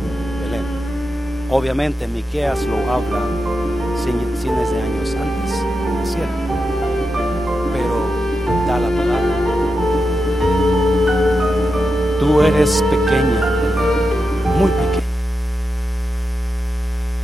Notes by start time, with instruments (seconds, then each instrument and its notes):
0.00 grand piano D2 F3 A3 D4, viola C#4
0.87 viola D4
2.42 grand piano D2 G4 G5, viola G4
2.61 grand piano D4
2.77 grand piano C4 F4 F5
2.97 grand piano D4
3.11 grand piano A3 D5 D6, viola F4
3.30 grand piano F3
3.45 grand piano A3 C5 C6
3.65 grand piano D4
3.80 grand piano F3 A#4 A#5
3.98 grand piano D4
4.15 grand piano A3
4.33 grand piano D4
4.47 grand piano D2 A4 A5, viola A4
4.68 grand piano C#4
4.85 grand piano A#3, viola G4
5.02 grand piano C#4
5.16 grand piano A3 G4 G5
5.36 grand piano G3
5.51 grand piano A3 A#4 A#5
5.69 grand piano C#4
5.83 grand piano G3 A4 A5, viola F4
6.02 grand piano C#4
6.19 grand piano A3, viola E4
6.35 grand piano C#4
6.49 grand piano D2 G4 G5, viola G4
6.68 grand piano D4
6.82 grand piano C4 F4 F5
7.00 grand piano D4
7.14 grand piano A3 D5 D6, viola F4
7.32 grand piano F3
7.47 grand piano A3 C5 C6
7.65 grand piano D4
7.79 grand piano F3 A#4 A#5, viola G4
7.98 grand piano D4
8.15 grand piano A3
8.32 grand piano D4
8.47 grand piano F1 F2 A4 A5, viola F4
8.65 grand piano D4
8.82 grand piano C4
8.98 grand piano D4
9.13 grand piano A3 G4 G5
9.30 grand piano F4
9.45 grand piano A3 A#4 A#5
9.62 grand piano D4
9.77 grand piano F3 A4 A5, viola A4
9.94 grand piano D4
10.10 grand piano F4
10.26 grand piano D4
10.40 grand piano F#1 F#2 A#4 A#5
10.58 grand piano D4
10.73 grand piano C4 A4 A5
10.93 grand piano D4
11.07 grand piano C4 F#5 F#6
11.25 grand piano A3
11.40 grand piano C4 D#5 D#6
11.58 grand piano D4
11.73 grand piano A3 D5 D6, viola A4
11.91 grand piano D4
12.08 grand piano C4
12.25 grand piano D4
12.40 grand piano G1 G2 C5 C6
12.58 grand piano D4
12.73 grand piano C4 A#4 A#5
12.92 grand piano D4
13.07 grand piano A#3 G5 G6
13.27 grand piano F4
13.42 grand piano A#3 F5 F6
13.62 grand piano D4
13.77 grand piano F3 D5 D6, viola A#4
13.96 grand piano D4
14.11 grand piano F4, viola G4
14.31 grand piano D4
14.45 grand piano F1 F2 G4 G5, viola A4
14.64 grand piano D4
14.78 grand piano C4 F4 F5